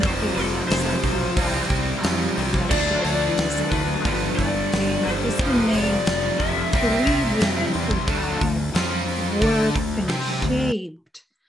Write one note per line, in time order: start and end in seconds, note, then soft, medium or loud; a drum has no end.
0.02 0.26 F1 loud
0.02 1.01 F2 loud
0.02 1.02 C3 loud
0.02 1.02 F3 loud
0.02 0.34 C5 loud
0.02 kick loud
0.02 open hi-hat medium
0.35 0.60 F1 medium
0.35 0.45 A4 medium
0.35 open hi-hat medium
0.68 0.93 F1 medium
0.68 1.32 C5 medium
0.68 snare loud
0.68 open hi-hat medium
1.03 1.27 B1 medium
1.03 1.36 F2 medium
1.03 1.35 C3 medium
1.03 1.35 F3 medium
1.03 kick medium
1.03 open hi-hat medium
1.36 1.60 C2 loud
1.36 2.35 C3 medium
1.36 2.36 G3 loud
1.36 2.36 C4 loud
1.36 kick loud
1.36 open hi-hat medium
1.70 1.93 C2 medium
1.70 kick medium
1.70 open hi-hat medium
2.03 2.27 F2 loud
2.03 snare loud
2.03 open hi-hat loud
2.37 2.60 C2 medium
2.37 2.69 C3 medium
2.37 2.69 G3 medium
2.37 2.69 C4 medium
2.37 open hi-hat medium
2.54 kick medium
2.70 2.94 D2 loud
2.70 3.69 D3 loud
2.70 3.69 A3 loud
2.70 3.69 D4 loud
2.70 3.01 D5 loud
2.70 kick loud
2.70 crash loud
3.03 3.28 D2 medium
3.03 3.72 D5 medium
3.03 open hi-hat medium
3.38 3.61 D2 loud
3.38 snare loud
3.38 open hi-hat medium
3.70 3.94 D2 medium
3.70 4.04 D3 medium
3.70 4.03 A3 medium
3.70 4.02 D4 medium
3.70 4.33 B4 loud
3.70 kick medium
3.70 open hi-hat medium
4.03 4.28 G1 loud
4.03 5.03 G2 medium
4.03 5.04 D3 loud
4.03 5.03 G3 loud
4.03 kick loud
4.03 open hi-hat medium
4.36 4.61 G1 medium
4.36 5.06 D5 loud
4.36 kick medium
4.36 open hi-hat medium
4.72 4.96 G1 medium
4.72 snare loud
4.72 open hi-hat medium
5.03 5.29 G1 medium
5.03 5.37 D3 medium
5.03 5.37 G3 medium
5.03 5.52 C5 medium
5.03 open hi-hat medium
5.07 5.38 G2 medium
5.39 5.62 F1 loud
5.39 6.37 F2 loud
5.39 6.38 C3 loud
5.39 6.38 F3 loud
5.39 kick loud
5.39 open hi-hat medium
5.52 5.73 B4 medium
5.71 5.96 F1 medium
5.71 6.35 D5 loud
5.71 open hi-hat medium
6.06 6.30 F1 medium
6.06 snare loud
6.06 open hi-hat medium
6.39 6.63 F1 medium
6.39 6.72 F2 medium
6.39 6.71 C3 medium
6.39 6.71 F3 medium
6.39 7.70 E5 loud
6.39 kick medium
6.39 open hi-hat medium
6.73 6.96 C2 medium
6.73 7.72 C3 loud
6.73 7.72 G3 loud
6.73 7.72 C4 loud
6.73 kick loud
6.73 open hi-hat medium
7.07 7.30 C2 medium
7.07 kick medium
7.07 open hi-hat medium
7.41 7.64 F2 loud
7.41 snare loud
7.41 open hi-hat medium
7.73 7.98 E2 medium
7.73 8.06 C3 medium
7.73 8.06 G3 medium
7.73 8.05 C4 medium
7.73 open hi-hat medium
7.91 kick medium
8.07 8.39 D2 medium
8.07 8.40 D3 medium
8.07 8.40 A3 medium
8.07 8.40 D4 loud
8.07 kick loud
8.07 open hi-hat medium
8.41 8.72 D2 medium
8.41 8.68 D3 medium
8.41 8.68 A3 medium
8.41 kick medium
8.41 open hi-hat medium
8.74 9.38 F2 loud
8.74 9.40 F3 loud
8.74 9.41 C4 loud
8.74 9.41 F4 loud
8.74 snare loud
8.74 open hi-hat medium
9.08 open hi-hat medium
9.41 9.73 D3 loud
9.41 9.74 D4 loud
9.41 9.74 A4 medium
9.41 9.75 D5 loud
9.41 kick loud
9.41 open hi-hat medium
9.75 10.07 D2 medium
9.75 10.02 D3 medium
9.75 10.02 A3 medium
9.75 kick medium
9.75 open hi-hat medium
10.08 10.40 C3 loud
10.08 10.41 C4 medium
10.08 10.42 G4 loud
10.08 10.42 C5 medium
10.08 snare loud
10.08 open hi-hat medium
10.42 10.72 D2 medium
10.42 10.69 D3 medium
10.42 10.70 A3 medium
10.42 kick medium
10.42 open hi-hat medium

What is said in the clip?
know, Gloria Anzaldúa, um, Maria Lugones, and Mariana Ortega, just to name three women who had worked and shaped